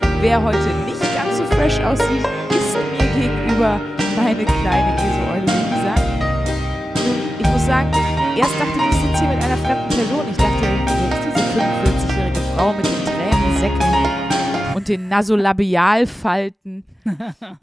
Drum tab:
RD |x-x-xx|x-x-xx|--x-xx|------|
HH |------|------|------|x-x-x-|
SD |----o-|----o-|----o-|----o-|
BD |o-----|o-----|o-----|o-----|

RD |------|------|------|------|
HH |x-x-x-|x-x-x-|x-x-x-|x-x-x-|
SD |----o-|----o-|----o-|----o-|
BD |o-----|o-----|o-----|o-----|

RD |------|------|
HH |x-x-x-|x-x-x-|
SD |----o-|----o-|
BD |o-----|o-----|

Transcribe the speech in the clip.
wer heute nicht ganz so fresh aussieht, ist mir gegenüber meine kleine ESO-Eule Luisa. Nun, ich muss sagen, erst dachte ich, ich sitze hier mit einer fremden Person. Ich dachte, wer ist diese 45-jährige Frau mit den Tränensäcken und den Nasolabialfalten